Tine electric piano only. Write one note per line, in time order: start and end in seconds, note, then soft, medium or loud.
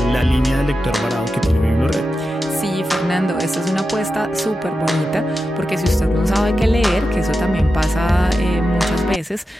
0.00 1.39 F#3 medium
0.00 1.39 C#4 medium
0.00 1.40 E4 medium
0.00 1.40 G#4 medium
0.00 1.41 B4 medium
1.42 4.83 D#3 medium
1.42 4.84 D#4 medium
1.42 4.84 G4 medium
1.42 4.85 A#4 medium
1.42 4.85 C#5 medium
4.88 5.86 D#3 medium
4.88 5.85 D#4 soft
4.88 5.86 G4 soft
4.88 5.87 A#4 soft
4.88 5.87 D#5 medium
5.85 9.16 G#3 medium
5.85 9.16 D#4 medium
5.85 9.16 F#4 medium
5.85 9.16 A#4 medium
5.89 9.16 B4 medium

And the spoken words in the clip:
la línea de lector varado que tiene BiblioRed. Sí, Fernando, esta es una apuesta súper bonita, porque si usted no sabe qué leer, que eso también pasa eh, muchas veces,